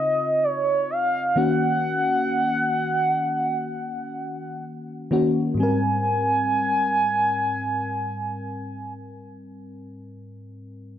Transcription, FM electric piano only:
Already playing: C#3 C4 D#4 F4
1.36 D#3 A#3 C#4 F#4
5.11 D#3 A#3 C#4 F#4
5.54 G#2 G3
5.60 C4 A#4

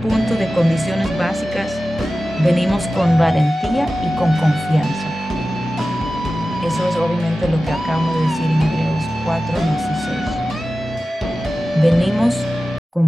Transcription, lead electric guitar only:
0.13 E5
1.06 D5
2.00 E5
2.96 F#5
3.90 F#5
4.83 A5
5.79 B5
7.68 B5
8.37 A5
8.61 A5
9.56 F#5
10.51 E5
11.45 D5

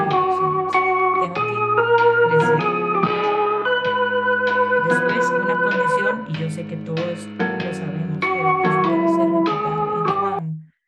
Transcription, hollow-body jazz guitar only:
2.41 F3 B3 E4
4.89 F3 B3 E4
7.39 F#3 A#3 E4 A4
8.64 F#3 A#3 E4 A4

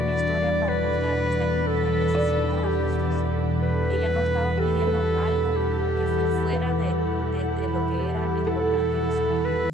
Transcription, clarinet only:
Already playing: D5
0.68 B4
1.67 A4
2.64 G4
3.62 B4
4.60 A4
5.56 G4
7.99 G4
8.48 A4
9.45 B4

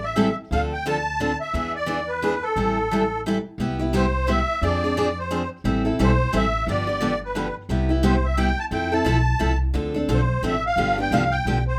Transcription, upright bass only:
Already playing: A1
0.51 D2
1.54 E2
2.56 A1
3.58 C2
4.62 F2
5.64 A1
5.99 B1
6.33 A1
6.67 G1
7.69 C2
8.71 F2
9.05 B1
9.40 C2
9.74 D2
10.08 B1
10.42 A1
10.76 G1
11.11 C2
11.45 B1

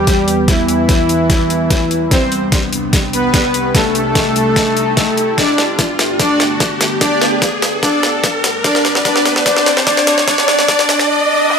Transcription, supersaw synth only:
Already playing: G3 G4
0.48 E3 E4
2.11 C4 C5
3.13 B3 B4
3.75 A3 A4
5.38 D4 D5
6.20 D4 D5
7.01 D4 D5
7.83 D4 D5
8.64 D4 D5
9.05 D4 D5
9.46 D4 D5
9.87 D4 D5
10.28 D4 D5
10.48 D4 D5
10.68 D4 D5
10.89 D4 D5
11.09 D4 D5
11.30 D4 D5
11.50 D4 D5

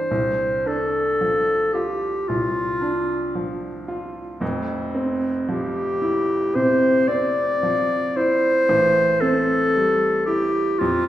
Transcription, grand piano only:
Already playing: E3 C4 D4
0.11 C2
0.66 D4
1.21 F3
1.75 F4
2.29 C2
2.81 D4
3.35 F3
3.88 F4
4.40 F1 F2
4.95 C4
5.49 F3
6.02 E4
6.55 C3
7.09 C4
7.63 F3
8.17 E4
8.69 A1
9.22 C4
9.75 G3
10.27 E4
10.81 F2

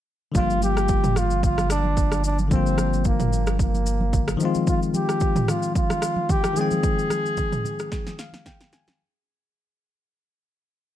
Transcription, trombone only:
0.36 F4
0.63 G4
1.17 F4
1.44 F4
1.71 D4
2.25 D4
2.52 C4
3.06 A#3
3.61 A#3
4.69 F4
4.95 G4
5.49 F4
5.76 F4
6.30 G4
6.57 G#4

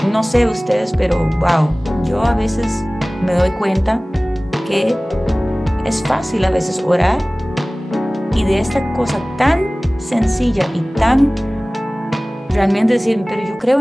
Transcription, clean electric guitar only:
Already playing: A4
0.35 F#4
1.11 G#4
2.63 A4
3.01 B4
3.39 A4
4.15 F#4
5.67 A4
6.05 B4
6.43 F#4
7.18 A4
8.70 G#4
9.08 B4
9.46 G#4
10.21 F#4
11.74 A4
12.12 B4
12.50 F#4
13.27 A4

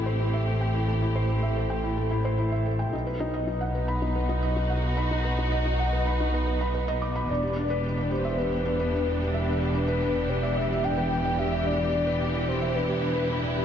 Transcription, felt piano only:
Already playing: E4 A4 C5 E5 G5
0.06 C5
0.20 E4
0.34 E5
0.47 A4
0.61 G5
0.74 E4
0.88 A4
1.02 E4
1.15 C5
1.29 E4
1.43 E5
1.56 A4
1.70 G5
1.83 E4
1.97 A4
2.11 E4
2.25 C5
2.38 E4
2.52 E5
2.66 A4
2.79 G5
2.93 D#4
3.07 B4
3.20 D#4
3.34 D#5
3.47 D#4
3.61 F#5
3.75 B4
3.88 B5
4.02 D#4
4.15 B4
4.29 D#4
4.43 D#5
4.56 D#4
4.70 F#5
4.84 B4
4.97 B5
5.11 D#4
5.25 B4
5.38 D#4
5.52 D#5
5.66 D#4
5.79 F#5
5.93 B4
6.07 B5
6.20 D#4
6.34 B4
6.47 B4
6.61 B5
6.74 B4
6.88 D#5
7.02 D6
7.16 B5
7.29 D4
7.43 G4
7.56 D4
7.70 B4
7.84 D4
7.97 D5
8.11 G4
8.25 E5
8.38 D4
8.52 G4
8.65 D4
8.79 B4
8.93 D4
9.07 D5
9.20 G4
9.34 E5
9.47 D4
9.61 G4
9.74 D4
9.88 B4
10.02 D4
10.15 D5
10.29 G4
10.43 E5
10.57 D4
10.70 G4
10.84 D4
10.97 B4
11.11 D4
11.25 D5
11.38 G4
11.52 E5
11.66 D4
11.80 G4
11.93 D4
12.07 B4
12.20 D4
12.34 D5
12.48 G4
12.61 E5
12.75 D4
12.88 G4
13.02 D4
13.16 B4
13.29 D4
13.43 D5
13.57 G4

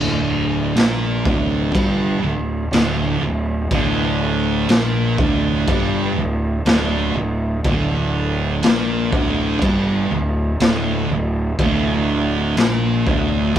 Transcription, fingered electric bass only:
Already playing: D1
0.76 A#1
1.25 D1
1.75 G1
2.22 D1
2.71 D1
3.21 D1
3.71 D1
4.69 A#1
5.19 D1
5.68 G1
6.16 D1
6.65 D1
7.14 D1
7.65 D1
8.62 A#1
9.12 D1
9.62 G1
10.10 D1
10.61 D1
11.10 D1
11.58 D1
12.56 A#1
13.07 D1
13.56 F1

